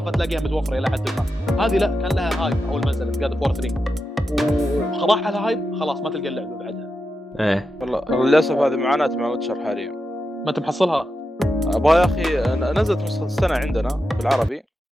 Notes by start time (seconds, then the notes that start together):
Already playing: G#2 G#3 C#4 D#4
0.14 G#1, kick
0.24 closed hi-hat
0.31 closed hi-hat
0.38 closed hi-hat
0.45 G#1
0.66 closed hi-hat
0.76 G#2
0.86 G#2, kick, cross-stick
0.97 closed hi-hat
1.07 snare, clap
1.17 G#1, kick, closed hi-hat
1.28 closed hi-hat
1.38 G#2
1.47 A#1 A#3 C#4, kick, closed hi-hat
1.51 F4
1.69 closed hi-hat
1.80 closed hi-hat
2.10 A#1, kick, closed hi-hat
2.31 snare, clap, closed hi-hat
2.42 A#2
2.52 A#1, kick
2.73 A#2
2.83 C#2, kick
2.93 closed hi-hat
3.14 closed hi-hat
3.45 A#1, kick
3.55 closed hi-hat
3.62 closed hi-hat
3.69 closed hi-hat
3.76 A#1
3.86 cross-stick
3.97 closed hi-hat
4.17 A#1, kick, cross-stick
4.28 closed hi-hat
4.37 C#3 A#3 C#4 F4, snare, clap
4.48 A#1, kick, closed hi-hat
4.59 open hi-hat
4.78 F#3 D#4
4.82 F4
8.09 A#3 C#4
8.13 F4
11.39 G#1 G#3 C#4, kick, closed hi-hat
11.44 D#4
11.62 closed hi-hat
11.73 D#2, closed hi-hat
11.88 G#1
12.04 G#1, kick, closed hi-hat
12.24 snare, clap, closed hi-hat
12.45 D#2, kick
12.66 C2
12.76 G#2, kick
12.86 closed hi-hat
13.07 closed hi-hat
13.38 G#1, kick
13.48 closed hi-hat
13.55 closed hi-hat
13.62 closed hi-hat
13.69 G#1
13.90 closed hi-hat
14.00 G#2
14.10 G#2, kick, cross-stick
14.21 closed hi-hat
14.31 snare, clap
14.42 G#1, kick, closed hi-hat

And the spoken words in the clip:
فتلاقيها متوفرة إلى حد ما. هذه لا كان لها hype أول ما نزلت God of War 3 وراح لها hype خلاص ما تلقى اللعبة بعدها. إيه. والله للأسف هذه معاناة مع Witcher حاليا. ما أنت محصلها؟ أبغى يا أخي ن- نزلت نسخة السنة عندنا بالعربي.